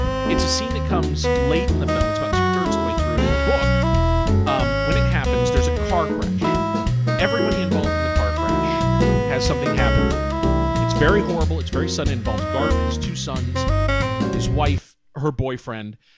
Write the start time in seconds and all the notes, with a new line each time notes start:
Already playing: C4
0.04 G#1
0.25 A3 C4 D#4 F#4
0.37 D#2, hi-hat pedal, ride
0.70 D#2, ride
0.90 A3 C4 D#4 F#4
1.03 hi-hat pedal, ride
1.23 B3, ride
1.35 C#2, ride
1.55 snare, ride
1.67 E2 E3 A3 D#4 F#4, hi-hat pedal, ride
1.88 D#4, snare, ride
2.00 G#2, ride
2.32 F#2 F#4, hi-hat pedal, ride
2.53 ride
2.64 E2 G#3 C#4 E4 F#4 A4, ride
2.97 D#2 D#4, hi-hat pedal, ride
3.17 G#3 C#4 F#4 A4, kick, crash
3.29 C#2
3.61 B1, hi-hat pedal, ride
3.82 E4, ride
3.93 E1, ride
4.25 F#1 G#3 C#4 F#4 A4, hi-hat pedal, ride
4.47 D#4, ride
4.59 G#1 C#4, ride
4.91 B1, hi-hat pedal, ride
5.12 ride
5.23 C#2 B3, ride
5.34 B1
5.45 G#1
5.56 D#2, hi-hat pedal, ride
5.76 G#3, kick, ride
5.89 E2, ride
6.09 A3 D#4 G#4 B4
6.22 F#2, hi-hat pedal, ride
6.41 E3 A3 D#4 E4 F#4, muted upright bass stroke, ride
6.54 G#2, ride
6.74 snare
6.86 B2, hi-hat pedal, ride
7.07 D#4, snare
7.19 G#2 C#4, ride
7.38 F#3 B3 E4 G#4
7.51 F#2, hi-hat pedal, ride
7.71 A3 D#4 G#4 B4, snare, ride
7.83 E2 D#4, ride
8.15 D#2, hi-hat pedal, ride
8.36 E4, ride
8.48 C#2 E3 A3 D#4 F#4, ride
8.80 B1, hi-hat pedal, ride
9.00 F#3 B3 E4 G#4, snare, ride
9.13 G#1
9.45 D#2, hi-hat pedal, ride
9.65 A3 D#4 G#4 B4, ride
9.77 B1 C#4, ride
9.98 G#3 C#4 F#4 A4, kick
10.10 C#2 D#4, hi-hat pedal, ride
10.30 E4, ride
10.43 C2 E3 A3 D4 G4, ride
10.75 A#1, hi-hat pedal, ride
10.96 snare, ride
11.07 D2 E3 A3 D4 A#4, ride
11.28 snare
11.40 E2, hi-hat pedal, ride
11.61 ride
11.72 F2 F#3 C4 F4 A#4, ride
12.05 G2, snare, hi-hat pedal, ride
12.25 C4, kick, ride
12.38 F2 D#4, ride
12.58 F3 A#3 C#4 D#4 A#4
12.70 D#2 C4, hi-hat pedal, ride
12.91 ride
13.02 C2, ride
13.34 F1, hi-hat pedal, ride
13.56 C4, ride
13.67 G1 D#4, ride
13.88 C#4
14.00 A1 C4, hi-hat pedal, ride
14.20 G3 C#4 F#4 C5, snare, ride
14.33 A#1, ride
14.53 kick
14.65 F2, hi-hat pedal, ride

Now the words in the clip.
It's a scene that comes late in the film. It's about two thirds of the way through, and in the book, um, when it happens, there's a car crash. Everybody involved in the car crash has something happen to them. It's very horrible. It's very sudden. It involves Garp, his two sons, his wife, her boyfriend.